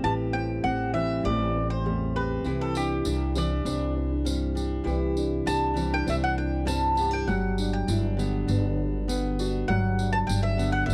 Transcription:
Already playing: steel-string acoustic guitar E3 G3 C4, upright piano A3 C4
0.03 upright bass A1, steel-string acoustic guitar A2 G4, upright piano E3 G4, mandolin A5
0.33 upright piano C4, mandolin G5
0.64 upright bass A1, steel-string acoustic guitar C4, upright piano G4, mandolin F#5
0.93 steel-string acoustic guitar E3 G3, upright piano C4, mandolin E5
1.24 upright bass A1, upright piano A3, steel-string acoustic guitar C4, mandolin D5
1.56 upright piano C4
1.70 mandolin C5
1.85 steel-string acoustic guitar E2 G3, upright piano A3
2.15 steel-string acoustic guitar C4, upright piano G4, mandolin B4
2.44 upright bass C2, steel-string acoustic guitar C3 E4, upright piano E3 G4, tambourine
2.61 mandolin A4
2.75 upright piano D4, mandolin G4, tambourine
3.05 upright bass C2, steel-string acoustic guitar D4, upright piano G4, tambourine
3.35 steel-string acoustic guitar E3 G3, upright piano C4, mandolin D5, tambourine
3.51 upright piano D4
3.65 upright bass C2, upright piano C4, steel-string acoustic guitar D4, tambourine
3.96 upright piano C4
4.12 upright piano D4
4.25 steel-string acoustic guitar G2 G3, upright piano C4, tambourine
4.55 steel-string acoustic guitar D4, upright piano G4, tambourine
4.84 upright bass C2, steel-string acoustic guitar C3 E4, upright piano E3 G4, tambourine
5.16 upright piano D4, tambourine
5.46 upright bass C2, steel-string acoustic guitar D4, upright piano G4, mandolin A5, tambourine
5.74 steel-string acoustic guitar E3 G3, upright piano C4, tambourine
5.92 upright piano D4, mandolin G5
6.07 upright bass C2, upright piano C4, steel-string acoustic guitar D4, mandolin E5, tambourine
6.24 mandolin F#5
6.38 upright piano D4, mandolin G5
6.65 steel-string acoustic guitar G2 G3, upright piano C4, mandolin A5, tambourine
6.95 steel-string acoustic guitar B3, upright piano G4, tambourine
7.11 steel-string acoustic guitar D4, mandolin G5
7.27 upright bass G1, steel-string acoustic guitar G2, upright piano F#3, mandolin F#5, tambourine
7.58 upright piano D4, tambourine
7.73 mandolin G5
7.87 upright bass G1, steel-string acoustic guitar D4, upright piano E4, tambourine
8.17 steel-string acoustic guitar D3 B3, upright piano D4, tambourine
8.48 upright bass G1, upright piano B3, steel-string acoustic guitar D4, tambourine
8.79 upright piano D4
9.08 steel-string acoustic guitar G2 B3, upright piano B3, tambourine
9.39 steel-string acoustic guitar D4, upright piano F#4, tambourine
9.68 upright bass G1, steel-string acoustic guitar G2, upright piano F#3, mandolin F#5
9.99 upright piano D4, tambourine
10.13 mandolin A5
10.27 upright bass G1, steel-string acoustic guitar D4, mandolin G5, tambourine
10.43 mandolin E5
10.57 steel-string acoustic guitar D3 B3, upright piano D4, tambourine
10.72 mandolin F#5
10.86 upright bass G1, steel-string acoustic guitar D4, mandolin E5, tambourine
10.91 upright piano B3

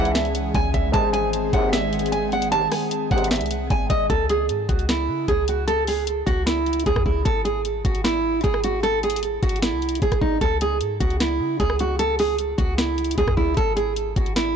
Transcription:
Already playing: 808-style bass C#2, brass ensemble G#2 C#3 E3, grand piano C#3 G#3 E4 C#5, analog synth pad E3 G#3 C#4 G#4, nylon-string guitar F#5
0.05 closed hi-hat
0.15 nylon-string guitar E5, snare, closed hi-hat
0.25 closed hi-hat
0.35 closed hi-hat
0.54 808-style bass C#2, nylon-string guitar G#5, kick, closed hi-hat
0.74 808-style bass C#2, nylon-string guitar E5, kick, closed hi-hat
0.92 808-style bass G#1, brass ensemble G#2 C3 D#3, analog synth pad D#3 G#3 C4 G#4, grand piano G#3 G#4 C5, nylon-string guitar A5, kick, closed hi-hat
1.13 nylon-string guitar G#5, closed hi-hat
1.33 closed hi-hat
1.53 808-style bass G#1, brass ensemble D#2 G#2 C3, nylon-string guitar F#5, kick, closed hi-hat
1.73 nylon-string guitar E5, snare, closed hi-hat
1.93 closed hi-hat
1.99 closed hi-hat
2.06 closed hi-hat
2.12 nylon-string guitar G#5, closed hi-hat
2.32 nylon-string guitar F#5, closed hi-hat
2.42 closed hi-hat
2.52 brass ensemble D#2 G#2 C3, nylon-string guitar A5, closed hi-hat
2.72 nylon-string guitar G#5, cross-stick, open hi-hat
2.91 closed hi-hat
3.11 808-style bass G#1, brass ensemble D#2 G#2 C3, nylon-string guitar F#5, kick, closed hi-hat
3.18 closed hi-hat
3.24 closed hi-hat
3.31 nylon-string guitar E5, snare, closed hi-hat
3.36 closed hi-hat
3.41 808-style bass C2, closed hi-hat
3.46 closed hi-hat
3.51 closed hi-hat
3.70 808-style bass G#1, nylon-string guitar G#5, kick, closed hi-hat
3.90 808-style bass G#1, nylon-string guitar D#5, kick, closed hi-hat
4.10 808-style bass C#2, nylon-string guitar A4, kick, closed hi-hat
4.29 nylon-string guitar G#4, closed hi-hat
4.49 808-style bass G#2, closed hi-hat
4.69 808-style bass C#2, nylon-string guitar F#4, kick, closed hi-hat
4.79 closed hi-hat
4.89 nylon-string guitar E4, snare, closed hi-hat
5.09 808-style bass C#3
5.28 808-style bass C#2, nylon-string guitar G#4, kick, closed hi-hat
5.48 nylon-string guitar F#4, closed hi-hat
5.67 nylon-string guitar A4, closed hi-hat
5.87 nylon-string guitar G#4, open hi-hat
6.07 closed hi-hat
6.26 808-style bass C#2, nylon-string guitar F#4, kick, closed hi-hat
6.46 nylon-string guitar E4, snare, closed hi-hat
6.66 closed hi-hat
6.73 closed hi-hat
6.80 closed hi-hat
6.86 808-style bass C#2, nylon-string guitar G#4, kick, closed hi-hat
6.96 808-style bass E2, kick, cross-stick
7.06 808-style bass C#2, nylon-string guitar E4, kick
7.25 808-style bass G#1, nylon-string guitar A4, kick, closed hi-hat
7.45 nylon-string guitar G#4, closed hi-hat
7.65 closed hi-hat
7.85 808-style bass G#1, nylon-string guitar F#4, kick, closed hi-hat
7.95 closed hi-hat
8.04 nylon-string guitar E4, snare, closed hi-hat
8.44 808-style bass G#1, nylon-string guitar G#4, kick, closed hi-hat
8.54 cross-stick
8.64 nylon-string guitar F#4, closed hi-hat
8.83 nylon-string guitar A4, closed hi-hat
9.03 nylon-string guitar G#4, closed hi-hat
9.10 closed hi-hat
9.16 closed hi-hat
9.23 closed hi-hat
9.43 808-style bass G#1, nylon-string guitar F#4, kick, closed hi-hat
9.49 closed hi-hat
9.56 closed hi-hat
9.62 nylon-string guitar E4, snare, closed hi-hat
9.72 808-style bass C2
9.82 closed hi-hat
9.89 closed hi-hat
9.95 closed hi-hat
10.02 808-style bass G#1, nylon-string guitar G#4, kick, closed hi-hat
10.12 808-style bass G#1, kick, cross-stick, closed hi-hat
10.21 808-style bass G#1, nylon-string guitar D#4, kick
10.41 808-style bass C#2, nylon-string guitar A4, kick, closed hi-hat
10.61 nylon-string guitar G#4, closed hi-hat
10.81 808-style bass G#2, closed hi-hat
11.00 808-style bass C#2, nylon-string guitar F#4, kick, closed hi-hat
11.10 closed hi-hat
11.20 nylon-string guitar E4, snare, closed hi-hat
11.40 808-style bass C#3
11.60 808-style bass C#2, nylon-string guitar G#4, kick, closed hi-hat
11.70 cross-stick
11.79 nylon-string guitar F#4, closed hi-hat
11.99 nylon-string guitar A4, closed hi-hat
12.19 nylon-string guitar G#4, open hi-hat
12.39 closed hi-hat
12.58 808-style bass C#2, nylon-string guitar F#4, kick, closed hi-hat
12.78 nylon-string guitar E4, snare, closed hi-hat
12.98 closed hi-hat
13.04 closed hi-hat
13.11 closed hi-hat
13.18 808-style bass C#2, nylon-string guitar G#4, kick, closed hi-hat
13.28 808-style bass E2, kick, cross-stick
13.37 808-style bass C#2, nylon-string guitar E4, kick
13.57 808-style bass G#1, nylon-string guitar A4, kick, closed hi-hat
13.76 nylon-string guitar G#4, closed hi-hat
13.96 closed hi-hat
14.16 808-style bass G#1, nylon-string guitar F#4, kick, closed hi-hat
14.26 closed hi-hat
14.36 nylon-string guitar E4, snare, closed hi-hat

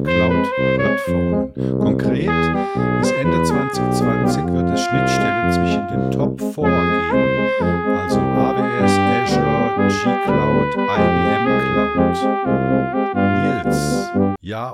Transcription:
Already playing: tuba C2
0.07 tuba F2, trumpet C5
0.30 trumpet B4
0.34 trombone G#3, euphonium C4
0.52 trumpet C5
0.58 tuba C2
0.78 trumpet C#5
0.83 trombone G#3, euphonium C4
1.05 tuba F2, trumpet C5
1.32 trombone G#3, euphonium C4
1.57 tuba C2
1.79 trombone G#3, euphonium C4
2.03 trombone G#3, euphonium C4
2.25 tuba E2, trumpet G#4
2.52 trombone G3, euphonium B3, trumpet G4
2.75 tuba B1, trumpet G#4
3.00 trombone G3, euphonium B3, trumpet C5
3.24 tuba E2, trumpet B4
3.50 trombone G3, euphonium B3, trumpet G#4
3.74 tuba B1, trumpet G4
3.99 trombone G3, euphonium B3, trumpet G#4
4.21 trombone G3, euphonium B3, trumpet G4
4.27 trumpet F4
4.33 trumpet G4
4.43 tuba F2, trumpet F4
4.70 trombone G#3, euphonium C4
4.93 tuba C2
5.19 trombone G#3, euphonium C4
5.43 tuba F2
5.69 trombone G#3, euphonium C4
5.92 tuba C2
6.18 trombone G#3, euphonium C4
6.40 trombone G#3, euphonium C4
6.60 tuba F2, trombone G#3, euphonium C4
6.64 trumpet G#4
6.88 trombone G#3, euphonium C4
7.11 tuba C2, trombone G#3, euphonium C4, trumpet C5
7.35 trombone G#3, euphonium C4
7.59 tuba F2, trombone G#3, euphonium C4, trumpet G#4
7.85 trombone G#3, euphonium C4
8.08 tuba C2, trombone G#3, euphonium C4, trumpet G4
8.34 trombone G#3, euphonium C4
8.57 trombone G#3, euphonium C4
8.61 trumpet G#4
8.78 tuba G2, trombone G3, euphonium B3, trumpet G4
9.04 trombone G3, euphonium B3
9.27 tuba D2, trombone G3, euphonium B3, trumpet G4
9.55 trombone G3, euphonium B3
9.77 tuba G2, trombone G3, euphonium B3, trumpet G#4
10.04 trombone G3, euphonium B3, trumpet G4
10.26 tuba D2, trombone G3, euphonium B3, trumpet B4
10.51 trombone G3, euphonium B3
10.75 trombone G3, euphonium B3, trumpet B4
10.95 tuba F2, trombone G#3, euphonium C4, trumpet G4
11.23 trombone G#3, euphonium C4
11.45 tuba C2, trombone G#3, euphonium C4, trumpet G#4
11.74 trombone G#3, euphonium C4
11.96 tuba F2, trombone G#3, euphonium C4, trumpet G4
12.22 trombone G#3, euphonium C4
12.45 tuba C2, trombone G#3, euphonium C4, trumpet F4
12.70 trombone G#3, euphonium C4
12.93 trombone G#3, euphonium C4, trumpet G4
13.14 tuba G2, trombone G3, euphonium B3, trumpet F4
13.42 trombone G3, euphonium B3
13.64 tuba D2, trombone G3, euphonium B3, trumpet F4
13.89 trombone G3, euphonium B3
14.14 tuba G2, trombone G3, euphonium B3
14.18 trumpet G4

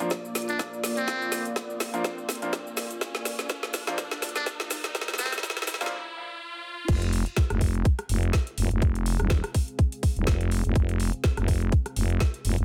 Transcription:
Already playing: analog synth pad A#3 F4 D5, riser
0.00 grand piano F3 A#3 D4 F4, closed hi-hat, cabasa
0.10 kick, snare, closed hi-hat, cabasa
0.25 cabasa
0.35 snare, open hi-hat, cabasa
0.42 closed hi-hat
0.48 muted trumpet D4, closed hi-hat, cabasa
0.59 kick, snare, closed hi-hat, cabasa
0.73 cabasa
0.84 snare, open hi-hat, cabasa
0.97 muted trumpet C4, closed hi-hat, cabasa
1.08 kick, snare, closed hi-hat, cabasa
1.22 cabasa
1.32 snare, open hi-hat, cabasa
1.45 closed hi-hat, cabasa
1.56 kick, snare, closed hi-hat, cabasa
1.70 cabasa
1.80 kick, snare, open hi-hat, cabasa
1.94 grand piano F3 A#3 D4 F4, closed hi-hat, cabasa
2.04 kick, snare, closed hi-hat, cabasa
2.18 cabasa
2.29 kick, snare, open hi-hat, cabasa
2.35 closed hi-hat
2.42 grand piano F3 A#3 D4 F4, closed hi-hat, cabasa
2.53 kick, snare, closed hi-hat, cabasa
2.67 cabasa
2.77 snare, open hi-hat, cabasa
2.90 closed hi-hat, cabasa
3.01 kick, snare, closed hi-hat, cabasa
3.15 snare, cabasa
3.25 snare, open hi-hat, cabasa
3.39 snare, cabasa
3.49 kick, snare, closed hi-hat, cabasa
3.63 snare, cabasa
3.73 kick, snare, open hi-hat, cabasa
3.87 grand piano F3 A#3 D4 F4, snare, closed hi-hat, cabasa
3.98 kick, snare, closed hi-hat, cabasa
4.11 snare, cabasa
4.22 snare, open hi-hat, cabasa
4.29 closed hi-hat
4.35 muted trumpet D4, snare, closed hi-hat, cabasa
4.46 kick, snare, closed hi-hat, cabasa
4.60 snare, cabasa
4.70 snare, open hi-hat, cabasa
4.84 snare, closed hi-hat, cabasa
4.95 kick, snare, closed hi-hat, cabasa
5.01 snare
5.08 snare, cabasa
5.14 snare
5.18 muted trumpet C4, snare, open hi-hat, cabasa
5.26 snare
5.32 snare, closed hi-hat, cabasa
5.38 snare
5.43 kick, snare, closed hi-hat, cabasa
5.50 snare
5.57 snare, cabasa
5.62 snare
5.67 kick, snare, open hi-hat, cabasa
5.74 snare
5.81 grand piano F3 A#3 D4 F4, snare, closed hi-hat, cabasa
5.86 snare
6.88 fm bass F1, analog synth pad C4 G#4 F5, kick, closed hi-hat, crash
7.02 closed hi-hat
7.13 open hi-hat
7.26 closed hi-hat
7.37 kick, snare, closed hi-hat
7.50 fm bass F1, cross-stick, closed hi-hat
7.61 kick, open hi-hat
7.74 closed hi-hat
7.85 kick, closed hi-hat
7.99 cross-stick, closed hi-hat
8.09 fm bass F1, open hi-hat
8.23 closed hi-hat
8.33 kick, snare, closed hi-hat
8.47 closed hi-hat
8.58 fm bass F1, open hi-hat
8.71 fm bass F1, closed hi-hat
8.82 kick, closed hi-hat
8.95 closed hi-hat
9.06 open hi-hat
9.20 fm bass D#1, cross-stick, closed hi-hat
9.30 kick, snare, closed hi-hat
9.44 cross-stick, closed hi-hat
9.54 kick, open hi-hat
9.68 closed hi-hat
9.79 kick, closed hi-hat
9.92 closed hi-hat
10.03 kick, open hi-hat
10.16 fm bass D#1, closed hi-hat
10.27 fm bass F1, kick, snare, closed hi-hat
10.41 closed hi-hat
10.51 open hi-hat
10.65 fm bass F1, closed hi-hat
10.75 fm bass F1, kick, closed hi-hat
10.89 closed hi-hat
11.00 open hi-hat
11.13 closed hi-hat
11.24 kick, snare, closed hi-hat
11.37 fm bass F1, cross-stick, closed hi-hat
11.48 kick, open hi-hat
11.62 closed hi-hat
11.72 kick, closed hi-hat
11.86 cross-stick, closed hi-hat
11.96 fm bass F1, open hi-hat
12.10 closed hi-hat
12.20 kick, snare, closed hi-hat
12.34 closed hi-hat
12.45 fm bass F1, open hi-hat
12.58 fm bass F1, closed hi-hat

